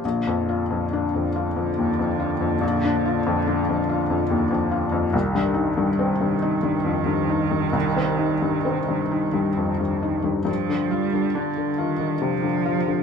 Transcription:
<<
  \new Staff \with { instrumentName = "Cello" } { \clef bass \time 3/4 \key bes \major \tempo 4 = 70 d2.~ | d2. | ees2.~ | ees2~ ees8. r16 |
f8 g8 d8 ees8 f4 | }
  \new Staff \with { instrumentName = "Felt piano" } { \clef bass \time 3/4 \key bes \major bes,,16 f,16 f'16 f,16 d'16 f,16 f'16 f,16 ees,16 f,16 f'16 f,16 | bes,,16 d'16 f'16 f,16 d'16 f,16 f'16 f,16 ees,16 f,16 f'16 f,16 | c,16 g,16 ees'16 g,16 c'16 g,16 ees'16 g,16 f,16 g,16 ees'16 g,16 | c,16 c'16 ees'16 g,16 c'16 g,16 ees'16 g,16 f,16 g,16 ees'16 g,16 |
g,16 d16 f'16 d16 d'16 d16 f'16 d16 c16 d16 f'16 d16 | }
>>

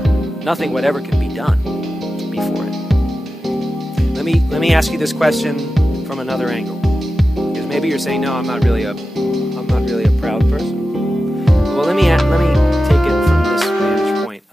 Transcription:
<<
  \new Staff \with { instrumentName = "Tenor saxophone" } { \time 4/4 \key f \dorian \tempo 4 = 84 r1 | r1 | r1 | r1 |
d'4. ees'8 f'4 g'4 | }
  \new Staff \with { instrumentName = "FM electric piano" } { \time 4/4 \key f \dorian <f aes c' ees' g'>16 r8 <f aes c' ees' g'>8. <f aes c' ees' g'>8. <f aes c' ees' g'>8 <f aes c' ees' bes'>8 <f aes c' ees' aes'>8. | <ees g bes c' g'>16 r8 <ees g bes c' g'>8. <ees g bes c' g'>8. <ees g bes c' g'>8 <ees g bes c' c''>8 <ees g bes c' bes'>8. | <f aes c' ees' g'>16 r8 <f aes c' ees' g'>8. <f aes c' ees' g'>8. <f aes c' ees' g'>8 <f aes c' ees' bes'>8 <f aes c' ees' aes'>8. | <ees g bes c' g'>16 r8 <ees g bes c' g'>8. <ees g bes c' g'>8. <ees g bes c' g'>8 <ees g bes c' f'>8 <ees g bes c' g'>8. |
<aes ees' f' g' c''>16 r8 <ees aes f' g' c''>8. <aes ees' f' g' c''>8. <aes ees' f' g' c''>8 <aes ees' f' g' ees''>8 <aes ees' f' g' d''>8. | }
  \new Staff \with { instrumentName = "Fretless electric bass" } { \clef bass \time 4/4 \key f \dorian r1 | r1 | r1 | r1 |
f,,16 r8 c,4.~ c,16 ees,16 r4 r16 | }
  \new DrumStaff \with { instrumentName = "Drums" } \drummode { \time 4/4 <hh bd tamb>16 <hh tamb>16 hh16 <hh tamb>16 <hh tamb>16 <hh tamb>16 <hh bd>16 <hh tamb>16 <hh bd tamb>16 <hh tamb>16 hh16 <hh tamb>16 <hh tamb>16 <hh tamb>16 hh16 <hh tamb>16 | <hh bd tamb>16 <hh tamb>16 hh16 <hh tamb>16 <hh tamb>16 <hh tamb>16 <hh bd>16 <hh tamb>16 <hh bd tamb>16 <hh tamb>16 <hh bd>16 <hh tamb>16 <hh tamb>16 <hh tamb>16 hh16 <hh tamb>16 | <hh bd tamb>16 <hh tamb>16 hh16 <hh tamb>16 <hh tamb>16 <hh tamb>16 <hh bd>16 <hh tamb>16 <hh bd tamb>16 <hh tamb>16 hh16 <hh tamb>16 <hh tamb>16 <hh tamb>16 hh16 <hh tamb>16 | <hh bd tamb>16 <hh tamb>16 hh16 <hh tamb>16 <hh tamb>16 <hh tamb>16 <hh bd>16 <hh tamb>16 <hh bd tamb>16 <hh tamb>16 <hh bd>16 <hh tamb>16 r4 |
<hh bd tamb>16 <hh tamb>16 hh16 <hh tamb>16 <hc hh tamb>16 <hh tamb>16 <hh bd>16 <hh tamb>16 <hh bd tamb>16 <hh tamb>16 hh16 <hh tamb>16 <hc hh tamb>16 <hh tamb>16 hh16 <hh tamb>16 | }
>>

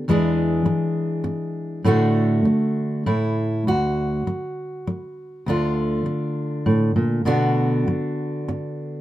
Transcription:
\new Staff \with { instrumentName = "Steel-string acoustic guitar" } { \clef bass \time 3/4 \key d \major \tempo 4 = 100 << { <e gis d' gis'>2. | <d a d' fis'>2 e'4 | fis'2. | <d d' f'>2. |
<d b d' fis'>2. | } \\ { e,4 r2 | a,4 r4 a,4 | d,4 r2 | d,4 r4 a,8 bes,8 |
b,4 r2 | } >> }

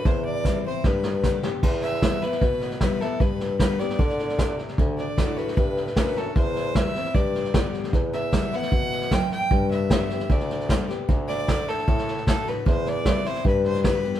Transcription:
<<
  \new Staff \with { instrumentName = "Fiddle" } { \time 4/4 \key e \minor \tempo 4 = 152 c''8 d''4 c''8 b'4. r8 | r8 e''4 b'4. b'8 a'8 | b'4 b'8 d''2 r8 | r8 d''4 b'4. b'8 a'8 |
c''4 e''4 d''4. r8 | r8 e''4 fis''4. g''8 g''8~ | g''8 e''4. d''4. r8 | r8 d''4 a'4. a'8 b'8 |
c''8 d''4 c''8 b'8 c''8 b'4 | }
  \new Staff \with { instrumentName = "Steel-string acoustic guitar" } { \time 4/4 \key e \minor << { r4 <e g c' e'>8 <c' e'>8 r4 <d g b g'>8 <b g'>8 | r4 <e g b e'>8 <b e'>8 r4 <e g b e'>8 <b e'>8 | r4 <d g b g'>8 <b g'>8 r2 | r4 <d a d' fis'>8 <d' fis'>8 r4 <d a d' fis'>8 <d' fis'>8 |
r4 <e g c' e'>8 <c' e'>8 r4 <d g b g'>4 | r4 <e g b e'>8 <b e'>8 r2 | r4 <d g b g'>8 <b g'>8 r4 <d g b g'>8 <b g'>8 | r4 <d a d' fis'>4 r4 <d a d' fis'>8 <d' fis'>8 |
r4 <e g c' e'>8 <c' e'>8 r4 <d g b g'>8 <b g'>8 | } \\ { e,2 g,2 | e,2 b,2 | g,2 b,4 c4 | d2 a,2 |
e,2 g,2 | e,2 e,4 fis,4 | g,2 d2 | d2 a,2 |
e,2 g,2 | } >> }
  \new Staff \with { instrumentName = "Bassoon" } { \clef bass \time 4/4 \key e \minor e,2 g,2 | e,2 b,4. r8 | g,2 d2 | d,4 a,4 g,4 fis,4 |
e,2 g,4. r8 | e,2 b,2 | g,2 d,2 | d,2 a,4. r8 |
e,2 g,2 | }
  \new DrumStaff \with { instrumentName = "Drums" } \drummode { \time 4/4 <bd sn>4 <hhp bd sn>4 <bd sn>8 sn8 <hhp bd sn>8 sn8 | <cymc bd sn>8 sn8 <hhp bd sn>8 sn16 sn16 <bd sn>8 sn16 sn16 <hhp bd sn>8 sn8 | <bd sn>8 sn8 <hhp bd sn>8 sn16 sn16 <bd sn>16 sn16 sn16 sn16 <hhp bd sn>8 sn16 sn16 | <bd sn>8 sn8 <hhp bd sn>8 sn16 sn16 <bd sn>8 sn16 sn16 <hhp bd sn>8 sn8 |
<bd sn>8 sn8 <hhp bd sn>8 sn16 sn16 <bd sn>8 sn16 sn16 <hhp bd sn>8 sn16 sn16 | <bd sn>8 sn8 <hhp bd sn>8 sn16 sn16 <bd sn>8 sn16 sn16 <hhp bd sn>8 sn8 | <bd sn>8 sn8 <hhp bd sn>8 sn16 sn16 <bd sn>16 sn16 sn16 sn16 <hhp bd sn>8 sn8 | <bd sn>8 sn8 <hhp bd sn>8 sn16 sn16 <bd sn>16 sn16 sn16 sn16 <hhp bd sn>8 sn8 |
<bd sn>8 sn8 <hhp bd sn>8 sn16 sn16 <bd sn>8 sn16 sn16 <hhp bd sn>8 sn16 sn16 | }
>>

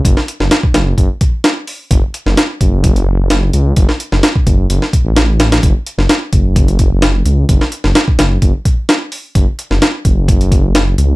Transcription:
<<
  \new Staff \with { instrumentName = "Detuned saw bass" } { \clef bass \time 4/4 \key fis \minor \tempo 4 = 129 fis,,16 r8 fis,,16 r8 fis,,8 fis,,16 r4. r16 | fis,,16 r8 fis,,16 r8 fis,,2 cis,8 | fis,,16 r8 fis,,16 r8 fis,,8 fis,,16 r8 a,,4~ a,,16 | fis,,16 r8 fis,,16 r8 fis,,2 cis,8 |
fis,,16 r8 fis,,16 r8 fis,,8 fis,,16 r4. r16 | fis,,16 r8 fis,,16 r8 fis,,2 cis,8 | }
  \new DrumStaff \with { instrumentName = "Drums" } \drummode { \time 4/4 <hh bd>16 sn16 hh16 sn16 <hh sn>16 bd16 <hh sn>8 <hh bd>8 <hh bd>8 <hh sn>8 hho8 | <hh bd>8 hh16 sn16 <hh sn>8 <hh bd>8 <hh bd>16 hh8. <hh sn>8 hh8 | <hh bd>16 sn16 hh16 sn16 <hh sn>16 bd16 <hh bd>8 hh16 sn16 <hh bd>8 <hh sn>8 <hh sn>16 <hh sn>16 | <hh bd>8 hh16 sn16 <hh sn>8 <hh bd>8 <hh bd>16 hh16 <hh bd>8 <hh sn>8 hh8 |
<hh bd>16 sn16 hh16 sn16 <hh sn>16 bd16 <hh sn>8 <hh bd>8 <hh bd>8 <hh sn>8 hho8 | <hh bd>8 hh16 sn16 <hh sn>8 <hh bd>8 <hh bd>16 hh16 <hh bd>8 <hh sn>8 hh8 | }
>>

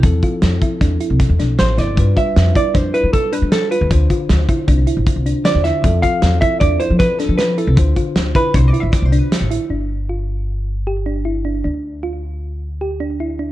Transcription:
<<
  \new Staff \with { instrumentName = "Hollow-body jazz guitar" } { \time 5/4 \key g \mixolydian \tempo 4 = 155 r1 c''8 d''8~ | d''8 e''4 d''8 c''8 b'8 a'8 b'8 a'8 b'8 | r1 d''8 e''8~ | e''8 f''4 e''8 d''8 c''8 b'8 a'8 b'8 a'8 |
r4. b'8 \tuplet 3/2 { c''8 d''8 e''8 d''8 c''8 b'8 } a'4 | r1 r4 | r1 r4 | }
  \new Staff \with { instrumentName = "Synth arpeggio sound" } { \time 5/4 \key g \mixolydian r8 f'4 e'8 d'8 e'4 d'4 e'8 | r8 f'4 e'8 d'8 e'4 d'4 f'8 | r8 f'4 e'8 d'8 e'4 d'4 e'8 | r8 f'4 e'8 d'8 e'4 d'4 e'8 |
r8 f'4 e'8 d'8 e'4 d'4 e'8 | d'4 f'4 r4 g'8 d'8 e'8 d'8 | d'4 f'4 r4 g'8 d'8 e'8 d'8 | }
  \new Staff \with { instrumentName = "Tine electric piano" } { \time 5/4 \key g \mixolydian <f c' e' a'>1~ <f c' e' a'>4 | <g d' f' b'>1~ <g d' f' b'>4 | <d d' f' c''>1 <d d' f' c''>4 | <f c' f' a'>1~ <f c' f' a'>4 |
<d d' f' c''>1~ <d d' f' c''>4 | r1 r4 | r1 r4 | }
  \new Staff \with { instrumentName = "Upright bass" } { \clef bass \time 5/4 \key g \mixolydian e,8 r8 f,8 r8 e,8 r16 c,16 r16 e,16 b,,8 a,,8 g,,8 | g,8 r8 f,8 r8 f,8 r16 g8 r8 g4 d,16 | d,8 r8 d,8 r8 c,8 r16 a,,16 r16 c,8 r8 e,8 r16 | f,8 r8 e,8 r8 e,8 r16 f8 r8 f4 c,16 |
d,8 r8 d,8 r8 c,8 r16 a,,16 r16 c,8 r8 a,,8 r16 | g,,1~ g,,4 | d,1~ d,4 | }
  \new DrumStaff \with { instrumentName = "Drums" } \drummode { \time 5/4 <hh bd>8 <hh bd>8 <hh sn>8 <hh bd>8 <hh bd sn>8 hh8 <hh bd sn>8 <hh sn>8 <hh sn>8 <hh sn>8 | <hh bd>8 <hh bd>8 <hh sn>8 <hh bd>8 <hh bd sn>8 hh8 <hh bd>8 hh8 <hh sn>8 hh8 | <hh bd>8 <hh bd>8 <hh sn>8 <hh bd>8 <hh bd>8 hh8 <hh bd>8 hh8 <hh sn>8 <hh sn>8 | <hh bd>8 <hh bd>8 <hh sn>8 <hh bd>8 <hh bd>8 hh8 <hh bd sn>8 <hh sn>8 <hh sn>8 hh8 |
<hh bd>8 <hh bd>8 <hh sn>8 <hh bd>8 <hh bd sn>8 hh8 <hh bd sn>8 hh8 <hh sn>8 hh8 | r4 r4 r4 r4 r4 | r4 r4 r4 r4 r4 | }
>>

